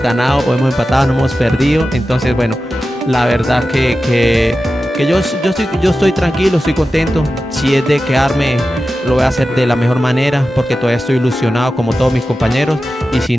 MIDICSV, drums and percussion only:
0, 0, Header, 1, 2, 480
1, 0, Start_track
1, 0, Key_signature, 0, "minor"
1, 0, Tempo, 606061
1, 1759, Time_signature, 4, 2, 24, 8
1, 10506, End_track
2, 0, Start_track
2, 0, Title_t, "Drums"
2, 80, Note_on_c, 9, 42, 68
2, 159, Note_off_c, 9, 42, 0
2, 223, Note_on_c, 9, 36, 95
2, 224, Note_on_c, 9, 38, 61
2, 224, Note_on_c, 9, 42, 49
2, 303, Note_off_c, 9, 36, 0
2, 303, Note_off_c, 9, 38, 0
2, 303, Note_off_c, 9, 42, 0
2, 316, Note_on_c, 9, 39, 93
2, 317, Note_on_c, 9, 38, 109
2, 317, Note_on_c, 9, 54, 85
2, 318, Note_on_c, 9, 42, 84
2, 395, Note_off_c, 9, 39, 0
2, 396, Note_off_c, 9, 38, 0
2, 396, Note_off_c, 9, 54, 0
2, 398, Note_off_c, 9, 42, 0
2, 465, Note_on_c, 9, 42, 59
2, 544, Note_off_c, 9, 42, 0
2, 559, Note_on_c, 9, 54, 63
2, 560, Note_on_c, 9, 46, 83
2, 638, Note_off_c, 9, 54, 0
2, 639, Note_off_c, 9, 46, 0
2, 702, Note_on_c, 9, 42, 50
2, 704, Note_on_c, 9, 36, 98
2, 781, Note_off_c, 9, 42, 0
2, 783, Note_off_c, 9, 36, 0
2, 798, Note_on_c, 9, 42, 73
2, 799, Note_on_c, 9, 36, 97
2, 801, Note_on_c, 9, 54, 80
2, 877, Note_off_c, 9, 42, 0
2, 878, Note_off_c, 9, 36, 0
2, 880, Note_off_c, 9, 54, 0
2, 944, Note_on_c, 9, 42, 56
2, 1024, Note_off_c, 9, 42, 0
2, 1038, Note_on_c, 9, 54, 68
2, 1040, Note_on_c, 9, 36, 102
2, 1040, Note_on_c, 9, 38, 76
2, 1040, Note_on_c, 9, 42, 86
2, 1118, Note_off_c, 9, 54, 0
2, 1119, Note_off_c, 9, 36, 0
2, 1119, Note_off_c, 9, 38, 0
2, 1119, Note_off_c, 9, 42, 0
2, 1183, Note_on_c, 9, 42, 48
2, 1185, Note_on_c, 9, 36, 88
2, 1262, Note_off_c, 9, 42, 0
2, 1264, Note_off_c, 9, 36, 0
2, 1277, Note_on_c, 9, 39, 94
2, 1278, Note_on_c, 9, 42, 78
2, 1279, Note_on_c, 9, 38, 117
2, 1282, Note_on_c, 9, 54, 84
2, 1357, Note_off_c, 9, 39, 0
2, 1357, Note_off_c, 9, 42, 0
2, 1358, Note_off_c, 9, 38, 0
2, 1361, Note_off_c, 9, 54, 0
2, 1428, Note_on_c, 9, 42, 63
2, 1507, Note_off_c, 9, 42, 0
2, 1518, Note_on_c, 9, 54, 74
2, 1519, Note_on_c, 9, 36, 102
2, 1519, Note_on_c, 9, 46, 66
2, 1597, Note_off_c, 9, 54, 0
2, 1598, Note_off_c, 9, 36, 0
2, 1599, Note_off_c, 9, 46, 0
2, 1666, Note_on_c, 9, 42, 50
2, 1745, Note_off_c, 9, 42, 0
2, 1759, Note_on_c, 9, 36, 112
2, 1759, Note_on_c, 9, 54, 67
2, 1760, Note_on_c, 9, 42, 75
2, 1838, Note_off_c, 9, 36, 0
2, 1838, Note_off_c, 9, 54, 0
2, 1839, Note_off_c, 9, 42, 0
2, 1903, Note_on_c, 9, 42, 59
2, 1983, Note_off_c, 9, 42, 0
2, 1998, Note_on_c, 9, 42, 72
2, 2077, Note_off_c, 9, 42, 0
2, 2144, Note_on_c, 9, 38, 61
2, 2144, Note_on_c, 9, 42, 45
2, 2223, Note_off_c, 9, 38, 0
2, 2223, Note_off_c, 9, 42, 0
2, 2236, Note_on_c, 9, 39, 89
2, 2237, Note_on_c, 9, 54, 91
2, 2238, Note_on_c, 9, 38, 112
2, 2239, Note_on_c, 9, 42, 79
2, 2315, Note_off_c, 9, 39, 0
2, 2317, Note_off_c, 9, 38, 0
2, 2317, Note_off_c, 9, 54, 0
2, 2318, Note_off_c, 9, 42, 0
2, 2385, Note_on_c, 9, 42, 61
2, 2464, Note_off_c, 9, 42, 0
2, 2478, Note_on_c, 9, 54, 61
2, 2480, Note_on_c, 9, 46, 71
2, 2558, Note_off_c, 9, 54, 0
2, 2559, Note_off_c, 9, 46, 0
2, 2622, Note_on_c, 9, 42, 52
2, 2624, Note_on_c, 9, 36, 93
2, 2701, Note_off_c, 9, 42, 0
2, 2703, Note_off_c, 9, 36, 0
2, 2719, Note_on_c, 9, 42, 73
2, 2722, Note_on_c, 9, 54, 79
2, 2799, Note_off_c, 9, 42, 0
2, 2802, Note_off_c, 9, 54, 0
2, 2865, Note_on_c, 9, 42, 52
2, 2945, Note_off_c, 9, 42, 0
2, 2958, Note_on_c, 9, 54, 70
2, 2960, Note_on_c, 9, 36, 103
2, 2960, Note_on_c, 9, 38, 73
2, 2960, Note_on_c, 9, 42, 84
2, 3037, Note_off_c, 9, 54, 0
2, 3039, Note_off_c, 9, 38, 0
2, 3039, Note_off_c, 9, 42, 0
2, 3040, Note_off_c, 9, 36, 0
2, 3104, Note_on_c, 9, 42, 48
2, 3105, Note_on_c, 9, 36, 88
2, 3183, Note_off_c, 9, 42, 0
2, 3184, Note_off_c, 9, 36, 0
2, 3198, Note_on_c, 9, 39, 89
2, 3199, Note_on_c, 9, 42, 74
2, 3200, Note_on_c, 9, 38, 123
2, 3203, Note_on_c, 9, 54, 91
2, 3277, Note_off_c, 9, 39, 0
2, 3278, Note_off_c, 9, 42, 0
2, 3279, Note_off_c, 9, 38, 0
2, 3282, Note_off_c, 9, 54, 0
2, 3349, Note_on_c, 9, 42, 61
2, 3428, Note_off_c, 9, 42, 0
2, 3439, Note_on_c, 9, 36, 105
2, 3439, Note_on_c, 9, 54, 76
2, 3440, Note_on_c, 9, 46, 68
2, 3518, Note_off_c, 9, 54, 0
2, 3519, Note_off_c, 9, 36, 0
2, 3519, Note_off_c, 9, 46, 0
2, 3586, Note_on_c, 9, 42, 53
2, 3665, Note_off_c, 9, 42, 0
2, 3680, Note_on_c, 9, 36, 113
2, 3680, Note_on_c, 9, 54, 68
2, 3681, Note_on_c, 9, 42, 73
2, 3759, Note_off_c, 9, 36, 0
2, 3759, Note_off_c, 9, 54, 0
2, 3760, Note_off_c, 9, 42, 0
2, 3825, Note_on_c, 9, 42, 62
2, 3904, Note_off_c, 9, 42, 0
2, 3920, Note_on_c, 9, 42, 73
2, 3999, Note_off_c, 9, 42, 0
2, 4066, Note_on_c, 9, 42, 44
2, 4067, Note_on_c, 9, 38, 61
2, 4145, Note_off_c, 9, 42, 0
2, 4146, Note_off_c, 9, 38, 0
2, 4157, Note_on_c, 9, 39, 91
2, 4158, Note_on_c, 9, 54, 94
2, 4159, Note_on_c, 9, 38, 110
2, 4160, Note_on_c, 9, 42, 82
2, 4236, Note_off_c, 9, 39, 0
2, 4237, Note_off_c, 9, 54, 0
2, 4238, Note_off_c, 9, 38, 0
2, 4239, Note_off_c, 9, 42, 0
2, 4305, Note_on_c, 9, 42, 60
2, 4385, Note_off_c, 9, 42, 0
2, 4399, Note_on_c, 9, 54, 69
2, 4401, Note_on_c, 9, 46, 71
2, 4478, Note_off_c, 9, 54, 0
2, 4480, Note_off_c, 9, 46, 0
2, 4542, Note_on_c, 9, 42, 53
2, 4544, Note_on_c, 9, 36, 94
2, 4621, Note_off_c, 9, 42, 0
2, 4623, Note_off_c, 9, 36, 0
2, 4638, Note_on_c, 9, 42, 77
2, 4640, Note_on_c, 9, 36, 92
2, 4641, Note_on_c, 9, 54, 77
2, 4717, Note_off_c, 9, 42, 0
2, 4719, Note_off_c, 9, 36, 0
2, 4720, Note_off_c, 9, 54, 0
2, 4784, Note_on_c, 9, 42, 53
2, 4863, Note_off_c, 9, 42, 0
2, 4878, Note_on_c, 9, 54, 75
2, 4880, Note_on_c, 9, 36, 101
2, 4880, Note_on_c, 9, 38, 74
2, 4880, Note_on_c, 9, 42, 80
2, 4957, Note_off_c, 9, 54, 0
2, 4959, Note_off_c, 9, 38, 0
2, 4959, Note_off_c, 9, 42, 0
2, 4960, Note_off_c, 9, 36, 0
2, 5023, Note_on_c, 9, 42, 45
2, 5025, Note_on_c, 9, 36, 97
2, 5102, Note_off_c, 9, 42, 0
2, 5104, Note_off_c, 9, 36, 0
2, 5116, Note_on_c, 9, 39, 97
2, 5117, Note_on_c, 9, 42, 82
2, 5118, Note_on_c, 9, 38, 124
2, 5121, Note_on_c, 9, 54, 92
2, 5195, Note_off_c, 9, 39, 0
2, 5196, Note_off_c, 9, 42, 0
2, 5197, Note_off_c, 9, 38, 0
2, 5200, Note_off_c, 9, 54, 0
2, 5267, Note_on_c, 9, 42, 62
2, 5346, Note_off_c, 9, 42, 0
2, 5355, Note_on_c, 9, 54, 75
2, 5357, Note_on_c, 9, 46, 69
2, 5358, Note_on_c, 9, 36, 98
2, 5435, Note_off_c, 9, 54, 0
2, 5436, Note_off_c, 9, 46, 0
2, 5438, Note_off_c, 9, 36, 0
2, 5505, Note_on_c, 9, 42, 53
2, 5584, Note_off_c, 9, 42, 0
2, 5599, Note_on_c, 9, 36, 112
2, 5599, Note_on_c, 9, 42, 76
2, 5599, Note_on_c, 9, 54, 66
2, 5678, Note_off_c, 9, 36, 0
2, 5678, Note_off_c, 9, 42, 0
2, 5678, Note_off_c, 9, 54, 0
2, 5744, Note_on_c, 9, 42, 56
2, 5823, Note_off_c, 9, 42, 0
2, 5839, Note_on_c, 9, 42, 68
2, 5918, Note_off_c, 9, 42, 0
2, 5985, Note_on_c, 9, 38, 60
2, 5985, Note_on_c, 9, 42, 51
2, 6064, Note_off_c, 9, 38, 0
2, 6064, Note_off_c, 9, 42, 0
2, 6077, Note_on_c, 9, 39, 91
2, 6079, Note_on_c, 9, 38, 114
2, 6079, Note_on_c, 9, 54, 90
2, 6080, Note_on_c, 9, 42, 89
2, 6156, Note_off_c, 9, 39, 0
2, 6158, Note_off_c, 9, 38, 0
2, 6158, Note_off_c, 9, 54, 0
2, 6159, Note_off_c, 9, 42, 0
2, 6227, Note_on_c, 9, 42, 63
2, 6306, Note_off_c, 9, 42, 0
2, 6320, Note_on_c, 9, 54, 66
2, 6321, Note_on_c, 9, 46, 75
2, 6399, Note_off_c, 9, 54, 0
2, 6400, Note_off_c, 9, 46, 0
2, 6464, Note_on_c, 9, 36, 89
2, 6464, Note_on_c, 9, 42, 56
2, 6543, Note_off_c, 9, 42, 0
2, 6544, Note_off_c, 9, 36, 0
2, 6559, Note_on_c, 9, 42, 73
2, 6562, Note_on_c, 9, 54, 77
2, 6638, Note_off_c, 9, 42, 0
2, 6641, Note_off_c, 9, 54, 0
2, 6706, Note_on_c, 9, 42, 54
2, 6785, Note_off_c, 9, 42, 0
2, 6799, Note_on_c, 9, 54, 72
2, 6801, Note_on_c, 9, 36, 101
2, 6801, Note_on_c, 9, 38, 75
2, 6801, Note_on_c, 9, 42, 84
2, 6879, Note_off_c, 9, 54, 0
2, 6880, Note_off_c, 9, 36, 0
2, 6880, Note_off_c, 9, 38, 0
2, 6880, Note_off_c, 9, 42, 0
2, 6944, Note_on_c, 9, 42, 45
2, 6945, Note_on_c, 9, 36, 89
2, 7023, Note_off_c, 9, 42, 0
2, 7024, Note_off_c, 9, 36, 0
2, 7037, Note_on_c, 9, 39, 93
2, 7037, Note_on_c, 9, 42, 81
2, 7038, Note_on_c, 9, 38, 115
2, 7041, Note_on_c, 9, 54, 93
2, 7116, Note_off_c, 9, 39, 0
2, 7117, Note_off_c, 9, 42, 0
2, 7118, Note_off_c, 9, 38, 0
2, 7121, Note_off_c, 9, 54, 0
2, 7188, Note_on_c, 9, 42, 60
2, 7267, Note_off_c, 9, 42, 0
2, 7277, Note_on_c, 9, 54, 78
2, 7279, Note_on_c, 9, 36, 104
2, 7279, Note_on_c, 9, 46, 67
2, 7356, Note_off_c, 9, 54, 0
2, 7358, Note_off_c, 9, 36, 0
2, 7358, Note_off_c, 9, 46, 0
2, 7425, Note_on_c, 9, 42, 55
2, 7504, Note_off_c, 9, 42, 0
2, 9437, Note_on_c, 9, 54, 65
2, 9438, Note_on_c, 9, 36, 112
2, 9438, Note_on_c, 9, 42, 76
2, 9438, Note_on_c, 9, 49, 97
2, 9517, Note_off_c, 9, 36, 0
2, 9517, Note_off_c, 9, 42, 0
2, 9517, Note_off_c, 9, 49, 0
2, 9517, Note_off_c, 9, 54, 0
2, 9583, Note_on_c, 9, 42, 61
2, 9662, Note_off_c, 9, 42, 0
2, 9678, Note_on_c, 9, 42, 72
2, 9757, Note_off_c, 9, 42, 0
2, 9821, Note_on_c, 9, 38, 59
2, 9821, Note_on_c, 9, 42, 53
2, 9900, Note_off_c, 9, 42, 0
2, 9901, Note_off_c, 9, 38, 0
2, 9914, Note_on_c, 9, 39, 96
2, 9915, Note_on_c, 9, 54, 88
2, 9916, Note_on_c, 9, 38, 112
2, 9917, Note_on_c, 9, 42, 82
2, 9993, Note_off_c, 9, 39, 0
2, 9995, Note_off_c, 9, 38, 0
2, 9995, Note_off_c, 9, 54, 0
2, 9996, Note_off_c, 9, 42, 0
2, 10062, Note_on_c, 9, 42, 60
2, 10142, Note_off_c, 9, 42, 0
2, 10157, Note_on_c, 9, 54, 62
2, 10159, Note_on_c, 9, 46, 81
2, 10237, Note_off_c, 9, 54, 0
2, 10238, Note_off_c, 9, 46, 0
2, 10300, Note_on_c, 9, 42, 54
2, 10303, Note_on_c, 9, 36, 92
2, 10379, Note_off_c, 9, 42, 0
2, 10382, Note_off_c, 9, 36, 0
2, 10396, Note_on_c, 9, 42, 69
2, 10400, Note_on_c, 9, 54, 77
2, 10476, Note_off_c, 9, 42, 0
2, 10479, Note_off_c, 9, 54, 0
2, 10506, End_track
0, 0, End_of_file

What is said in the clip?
ganado o hemos empatado, no hemos perdido, entonces bueno, la verdad que, que, que yo, yo, estoy, yo estoy tranquilo, estoy contento, si es de quedarme lo voy a hacer de la mejor manera porque todavía estoy ilusionado como todos mis compañeros. Y si